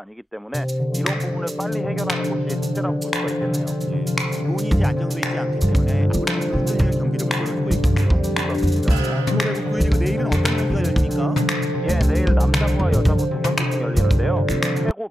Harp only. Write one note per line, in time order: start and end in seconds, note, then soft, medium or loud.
0.53 0.85 C3 medium
0.79 1.04 D3 medium
0.92 1.11 F3 medium
1.05 1.24 D3 medium
1.18 1.37 C3 medium
1.31 1.70 D3 medium
1.57 1.76 F3 medium
1.71 1.89 D3 medium
1.83 2.02 C3 medium
1.96 2.15 D3 medium
2.09 2.41 C3 medium
2.36 2.60 D3 medium
2.49 2.67 F3 medium
2.62 2.80 D3 medium
2.75 2.93 C3 medium
2.88 3.26 D3 medium
3.14 3.32 F3 medium
3.27 3.45 D3 medium
3.41 3.58 C3 medium
3.54 3.72 D3 medium
3.67 3.98 C3 medium
3.92 4.17 D3 medium
4.06 4.24 F3 medium
4.18 4.37 D3 medium
4.32 4.50 C3 medium
4.45 4.76 D3 medium
4.71 4.89 F3 medium
4.84 5.02 D3 medium
4.96 5.15 C3 medium
5.09 5.28 D3 medium
5.22 5.54 C3 medium
5.48 5.73 D3 medium
5.61 5.80 F3 medium
5.74 5.93 D3 medium
5.88 6.06 C3 medium
6.01 6.39 D3 medium
6.27 6.45 F3 medium
6.40 6.58 D3 medium
6.53 6.72 C3 medium
6.66 6.85 D3 medium
6.79 7.11 C3 loud
7.04 7.30 D3 medium
7.18 7.37 F3 medium
7.31 7.50 D3 medium
7.44 7.63 C3 medium
7.57 7.95 D3 medium
7.84 8.02 F3 medium
7.96 8.61 D3 medium
8.10 8.22 G3 medium
8.23 8.67 G3 medium
8.36 11.16 D4 medium
8.62 8.80 D3 medium
8.75 8.87 C3 medium
8.88 9.19 C3 loud
9.14 9.38 D3 medium
9.27 9.45 F3 medium
9.40 9.59 D3 medium
9.52 9.72 C3 medium
9.65 10.03 D3 medium
9.91 10.11 F3 medium
10.04 10.24 D3 medium
10.17 10.37 C3 medium
10.30 10.50 D3 medium
10.43 10.76 C3 medium
10.69 10.94 D3 medium
10.82 11.02 F3 medium
10.95 11.15 D3 medium
11.08 11.28 C3 medium
11.21 11.60 D3 medium
11.47 11.67 F3 medium
11.61 11.80 D3 medium
11.74 11.93 C3 medium
11.87 12.06 D3 medium
12.00 12.32 C3 medium
12.26 12.51 D3 medium
12.40 12.59 F3 medium
12.53 12.72 D3 medium
12.66 12.85 C3 medium
12.79 13.11 D3 medium
13.05 13.24 F3 medium
13.18 13.37 D3 medium
13.31 13.50 C3 loud
13.44 13.63 D3 medium
13.57 13.89 C3 loud
13.83 14.09 D3 medium
13.96 14.15 F3 medium
14.10 14.28 D3 medium
14.23 14.41 C3 medium
14.36 14.74 D3 medium
14.62 14.80 F3 medium
14.75 14.91 D3 medium